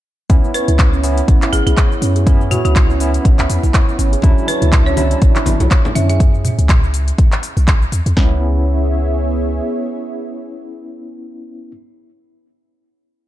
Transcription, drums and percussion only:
0.30 kick, closed hi-hat, cabasa
0.44 cabasa
0.54 open hi-hat, cabasa
0.68 closed hi-hat, cabasa
0.79 kick, clap, closed hi-hat, mid tom, cabasa
0.93 cabasa
1.04 open hi-hat, cabasa
1.18 closed hi-hat, cabasa
1.28 kick, closed hi-hat, cabasa
1.42 clap, closed hi-hat, cabasa
1.53 open hi-hat, cabasa
1.67 closed hi-hat, cabasa
1.77 kick, clap, closed hi-hat, cabasa
1.92 cabasa
2.02 open hi-hat, cabasa
2.16 closed hi-hat, cabasa
2.27 kick, closed hi-hat, cabasa
2.41 cabasa
2.51 mid tom, open hi-hat, cabasa
2.65 closed hi-hat, cabasa
2.76 kick, clap, closed hi-hat, mid tom, cabasa
2.90 cabasa
3.00 open hi-hat, cabasa
3.14 closed hi-hat, cabasa
3.25 kick, closed hi-hat, cabasa
3.39 clap, closed hi-hat, cabasa
3.50 open hi-hat, cabasa
3.63 open hi-hat, cabasa
3.74 kick, clap, closed hi-hat, cabasa
3.89 cabasa
3.99 open hi-hat, cabasa
4.13 closed hi-hat, cabasa
4.22 kick, closed hi-hat, muted conga, cabasa
4.38 cabasa
4.48 open hi-hat, muted conga, cabasa
4.62 closed hi-hat, high conga, cabasa
4.72 kick, clap, closed hi-hat, mid tom, cabasa
4.87 muted conga, cabasa
4.97 open hi-hat, high conga, cabasa
5.11 closed hi-hat, muted conga, cabasa
5.22 kick, closed hi-hat, cabasa
5.36 clap, closed hi-hat, muted conga, cabasa
5.46 open hi-hat, high conga, cabasa
5.60 closed hi-hat, muted conga, low conga, cabasa
5.71 kick, clap, closed hi-hat, cabasa
5.85 low conga, cabasa
5.96 open hi-hat, muted conga, high conga, cabasa
6.09 closed hi-hat, cabasa
6.20 kick, closed hi-hat, cabasa
6.34 cabasa
6.45 mid tom, open hi-hat, cabasa
6.59 closed hi-hat, cabasa
6.69 kick, clap, closed hi-hat, mid tom, cabasa
6.84 cabasa
6.94 open hi-hat, cabasa
7.08 closed hi-hat, cabasa
7.18 kick, closed hi-hat, cabasa
7.32 clap, closed hi-hat, cabasa
7.43 open hi-hat, cabasa
7.57 open hi-hat, cabasa
7.68 kick, clap, closed hi-hat, cabasa
7.82 cabasa
7.92 open hi-hat, cabasa
8.06 closed hi-hat, cabasa
8.17 kick, snare

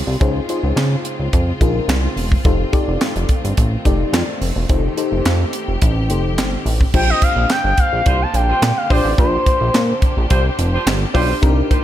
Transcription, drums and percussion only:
0.21 kick, closed hi-hat
0.49 closed hi-hat
0.77 snare, clap, closed hi-hat
1.05 closed hi-hat
1.33 kick, closed hi-hat
1.61 kick, closed hi-hat
1.89 snare, clap, closed hi-hat
2.17 open hi-hat
2.32 kick
2.45 kick, closed hi-hat
2.73 kick, closed hi-hat
3.01 snare, clap, closed hi-hat
3.16 closed hi-hat
3.29 kick, closed hi-hat
3.45 closed hi-hat
3.57 kick, closed hi-hat
3.85 kick, closed hi-hat
4.14 snare, clap, closed hi-hat
4.42 open hi-hat
4.69 kick, closed hi-hat
4.98 closed hi-hat
5.25 snare, clap, closed hi-hat
5.53 closed hi-hat
5.82 kick, closed hi-hat
6.10 closed hi-hat
6.38 snare, clap, closed hi-hat
6.66 open hi-hat
6.81 kick
6.94 kick, crash
7.22 kick, closed hi-hat
7.50 snare, clap, closed hi-hat
7.78 kick, closed hi-hat
8.06 kick, closed hi-hat
8.34 closed hi-hat
8.62 snare, clap, closed hi-hat
8.90 kick, open hi-hat
9.18 kick, closed hi-hat
9.46 kick, closed hi-hat
9.74 snare, clap, closed hi-hat
10.02 kick, closed hi-hat
10.30 kick, closed hi-hat
10.59 closed hi-hat
10.87 snare, clap, closed hi-hat
11.15 kick, open hi-hat
11.43 kick, closed hi-hat
11.71 kick, closed hi-hat

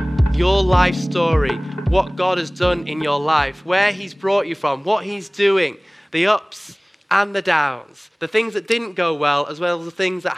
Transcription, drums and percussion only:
0.19 kick, closed hi-hat
0.34 closed hi-hat
0.73 kick, closed hi-hat
0.96 closed hi-hat
1.11 closed hi-hat
1.32 kick, closed hi-hat
1.49 cross-stick, closed hi-hat
1.72 closed hi-hat
1.86 kick, closed hi-hat
2.09 closed hi-hat
2.25 closed hi-hat
2.62 kick, closed hi-hat
2.84 closed hi-hat
3.00 cross-stick, closed hi-hat
3.22 closed hi-hat
3.38 kick, closed hi-hat

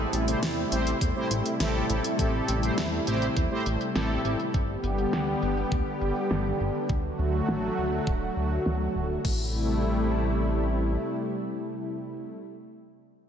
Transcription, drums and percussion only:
0.13 closed hi-hat
0.28 closed hi-hat
0.43 snare, closed hi-hat
0.72 closed hi-hat
0.87 closed hi-hat
1.01 kick, closed hi-hat
1.31 closed hi-hat
1.46 closed hi-hat
1.60 snare, closed hi-hat
1.90 closed hi-hat
2.04 closed hi-hat
2.19 kick, closed hi-hat
2.48 closed hi-hat
2.63 closed hi-hat
2.78 snare, closed hi-hat
3.07 closed hi-hat
3.22 closed hi-hat
3.37 kick, closed hi-hat
3.66 closed hi-hat
3.81 closed hi-hat
3.96 snare, closed hi-hat
4.25 closed hi-hat
4.40 closed hi-hat
4.54 kick, closed hi-hat
4.84 closed hi-hat
4.98 closed hi-hat
5.13 snare, closed hi-hat
5.42 closed hi-hat
5.57 closed hi-hat
5.72 kick, closed hi-hat
6.01 closed hi-hat
6.16 closed hi-hat
6.31 snare, closed hi-hat
6.60 closed hi-hat
6.75 closed hi-hat
6.89 kick, closed hi-hat
7.19 closed hi-hat
7.34 closed hi-hat
7.49 snare, closed hi-hat
8.07 kick
8.37 closed hi-hat
8.66 snare
9.25 kick, crash

